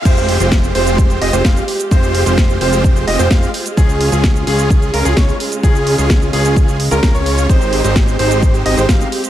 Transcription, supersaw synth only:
X:1
M:4/4
L:1/16
Q:1/4=129
K:Fm
V:1 name="Supersaw synth"
[A,CFGc]3 [A,CFGc]3 [A,CFGc]4 [A,CFGe] [A,CFGc] [A,CFGf]2 z2 | [A,CFGc]3 [A,CFGc]3 [A,CFGc]4 [A,CFGe] [A,CFGc] [A,CFGf]2 z2 | [DFA]3 [DFA]3 [DFA]4 [DFB] [DFA] [DFd]2 z2 | [DFA]3 [DFA]3 [DFA]4 z [DFB] [DFB] [DFd]3 |
[A,CEGc]3 [A,CEGc]3 [A,CEGc]4 [A,CEGe] [A,CEGc] [A,CEGf]2 z2 |]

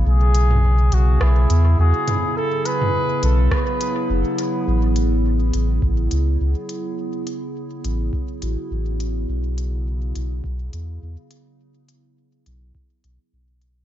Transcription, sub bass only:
X:1
M:4/4
L:1/8
Q:"Swing 16ths" 1/4=104
K:Alyd
V:1 name="Sub bass" clef=bass
B,,,3 B,,, B,,, E,, E,, z | z3 B,,, z2 F,,, z | A,,,3 A,,, A,,, C,, C,, z | z3 A,,, z A,,, A,,,2 |
B,,,3 B,,, B,,, E,, E,, z | z3 B,,, z B,,, B,,,2 |]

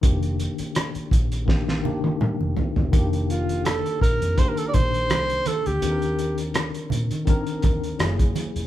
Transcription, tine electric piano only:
X:1
M:4/4
L:1/8
Q:"Swing 16ths" 1/4=83
K:Fmix
V:1 name="Tine electric piano"
[E,B,DG]3 z [E,B,DG] [E,B,DG]2 z | [E,B,DG]3 z [E,B,DG]3 z | [E,CDAB]3 z [E,CDB]2 [^F,A,^A,=E^G]2 |]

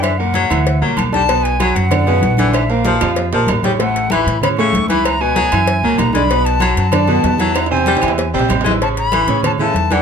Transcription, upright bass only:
X:1
M:4/4
L:1/8
Q:1/4=191
K:A
V:1 name="Upright bass" clef=bass
F,,3 D,,2 =C,, B,,,2- | B,,,3 F,,3 _B,,,2- | _B,,,3 =F,,2 B,,, A,,,2- | A,,,3 A,,3 C,,2- |
C,,3 F,,2 C,, B,,,2- | B,,,3 F,,3 E,,2- | E,,3 E,,2 _B,,, A,,,2- | A,,,3 A,,3 E,,2 |]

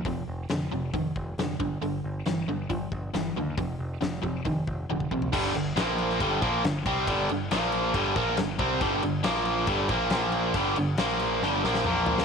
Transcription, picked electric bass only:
X:1
M:4/4
L:1/8
Q:1/4=138
K:Gm
V:1 name="Picked electric bass" clef=bass
F,,, F,,, F,,, F,,, F,,, F,,, F,,, G,,, | G,,, G,,, G,,, G,,, G,,, G,,, G,,, E,, | F,,, F,,, F,,, F,,, F,,, F,,, F,,, B,,, | G,,, G,,, B,,,2 G,,, B,,, G,,, C,, |
G,,, G,,, B,,,2 G,,, B,,, G,,, C,, | G,,, G,,, B,,,2 G,,, B,,, B,,,2 | G,,, G,,, B,,,2 G,,, B,,, B,,,2 |]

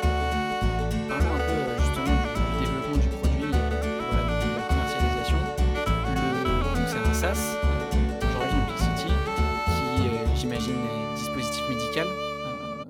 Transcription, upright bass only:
X:1
M:4/4
L:1/8
Q:"Swing" 1/4=205
K:D
V:1 name="Upright bass" clef=bass
D,,3 z A,,,3 z | D,,3 z C,, z B,,, z | A,,,3 z B,,, z C,, z | D,,3 z A,,,3 z |
D,, z D,, z C,, z B,,, z | A,,,3 z E,,,3 z | D,,3 z C,, z B,,, z | A,,, z G,,, z A,,, z C,, z |
D,, z E,, z F,, z C,, z | D,,8- | D,,8 |]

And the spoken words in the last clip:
Ouais. Parlons un peu euh, justement du, du développement du produit et, et, voilà de, la commercialisation. Le donc c'est un SaaS euh, aujourd'hui ouais. Implicity qui euh, j'imagine est dispositif médical. Euh,